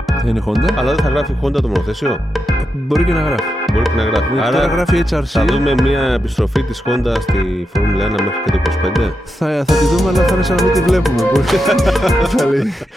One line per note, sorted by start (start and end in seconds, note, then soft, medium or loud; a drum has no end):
0.08 0.46 A#1 loud
0.08 0.22 A#3 medium
0.08 0.22 C#4 medium
0.08 0.22 G#4 medium
0.08 kick loud
0.55 1.00 G#1 medium
0.55 0.95 A#3 medium
0.55 0.95 C#4 medium
0.55 0.96 G#4 medium
0.55 kick medium
0.69 cross-stick loud
0.98 1.23 A#1 medium
0.98 1.26 A#3 medium
0.98 1.27 C#4 medium
0.98 1.27 G#4 medium
0.98 kick medium
0.98 cross-stick medium
1.29 1.53 A#1 loud
1.58 kick medium
1.75 kick medium
1.75 cross-stick medium
2.05 2.16 A#3 medium
2.05 2.16 C#4 medium
2.05 2.16 G#4 medium
2.19 2.43 G#1 medium
2.35 cross-stick medium
2.48 2.73 F1 loud
2.48 2.62 C4 medium
2.48 2.62 F4 medium
2.48 2.62 G#4 loud
2.48 kick loud
2.95 3.30 G#1 medium
2.95 3.35 C4 medium
2.95 3.35 F4 medium
2.95 3.36 G#4 medium
2.95 kick medium
3.38 3.66 C4 medium
3.38 3.67 F4 medium
3.38 3.67 G#4 medium
3.38 cross-stick medium
3.68 4.06 D#2 loud
3.68 4.80 C#4 medium
3.68 4.80 D#4 medium
3.68 4.80 G4 loud
3.68 kick medium
3.86 cross-stick loud
4.16 4.26 C#2 medium
4.16 cross-stick medium
4.59 4.83 F1 medium
4.88 5.26 A#1 loud
4.88 5.02 A#3 medium
4.88 5.02 C#4 medium
4.88 5.02 G#4 loud
4.88 kick loud
5.35 5.80 G#1 medium
5.35 5.75 A#3 medium
5.35 5.75 C#4 medium
5.35 5.76 G#4 medium
5.35 kick medium
5.49 cross-stick loud
5.78 6.03 A#1 loud
5.78 6.06 A#3 medium
5.78 6.07 C#4 medium
5.78 6.07 G#4 medium
5.78 kick medium
5.78 cross-stick medium
6.09 6.33 A#1 loud
6.38 kick medium
6.56 kick medium
6.56 cross-stick medium
6.85 6.96 A#3 medium
6.85 6.96 C#4 medium
6.85 6.96 G#4 medium
6.99 7.23 G#1 medium
7.16 cross-stick loud
7.28 7.53 F1 loud
7.28 7.42 C4 medium
7.28 7.42 F4 medium
7.28 7.42 G#4 medium
7.28 kick loud
7.75 8.10 G#1 medium
7.75 8.15 C4 medium
7.75 8.15 F4 medium
7.75 8.16 G#4 medium
7.75 kick medium
8.18 8.46 C4 medium
8.18 8.47 F4 medium
8.18 8.47 G#4 medium
8.18 cross-stick medium
8.48 8.86 D#2 loud
8.48 9.09 C#4 medium
8.48 9.09 D#4 medium
8.48 9.09 G4 loud
8.48 kick medium
8.66 cross-stick loud
8.96 9.06 C#2 medium
8.96 kick medium
8.96 cross-stick medium
9.68 10.06 A#1 loud
9.68 12.06 C#3 medium
9.68 12.52 G#3 medium
9.68 9.82 A#3 medium
9.68 12.06 A#3 medium
9.68 9.82 C#4 medium
9.68 12.52 F4 medium
9.68 9.82 G#4 loud
9.68 9.91 A#4 loud
9.68 kick loud
9.68 crash loud
9.68 high bongo medium
9.68 impact medium
9.68 shaker medium
9.85 shaker medium
9.99 closed hi-hat medium
9.99 high bongo medium
9.99 shaker medium
10.15 10.60 G#1 medium
10.15 10.55 A#3 medium
10.15 10.55 C#4 medium
10.15 10.56 G#4 medium
10.15 10.25 C5 medium
10.15 kick medium
10.15 shaker medium
10.29 cross-stick loud
10.29 shaker medium
10.45 shaker soft
10.58 10.83 A#1 medium
10.58 10.86 A#3 medium
10.58 10.86 C#4 medium
10.58 10.87 G#4 medium
10.58 10.71 A#4 medium
10.58 cross-stick medium
10.58 closed hi-hat medium
10.58 high bongo medium
10.58 shaker medium
10.75 shaker medium
10.88 11.13 A#1 loud
10.88 kick loud
10.88 high bongo medium
10.88 shaker medium
11.05 cross-stick loud
11.05 shaker medium
11.19 11.31 C5 medium
11.19 closed hi-hat medium
11.19 shaker soft
11.35 kick medium
11.35 cross-stick medium
11.35 high bongo medium
11.35 shaker medium
11.49 11.93 C#5 medium
11.49 clap medium
11.49 shaker medium
11.65 11.76 A#3 medium
11.65 11.76 C#4 medium
11.65 11.76 G#4 medium
11.65 high bongo medium
11.65 shaker medium
11.78 12.02 G#1 medium
11.78 kick loud
11.78 closed hi-hat medium
11.78 low bongo medium
11.78 shaker medium
11.95 cross-stick loud
11.95 shaker medium
12.08 12.33 F1 loud
12.08 12.52 C3 medium
12.08 12.52 F3 medium
12.08 12.22 C4 medium
12.08 12.22 F4 medium
12.08 12.22 G#4 loud
12.08 12.21 A#4 loud
12.08 kick loud
12.08 high bongo medium
12.08 shaker medium
12.25 shaker medium
12.39 closed hi-hat medium
12.39 high bongo medium
12.39 shaker medium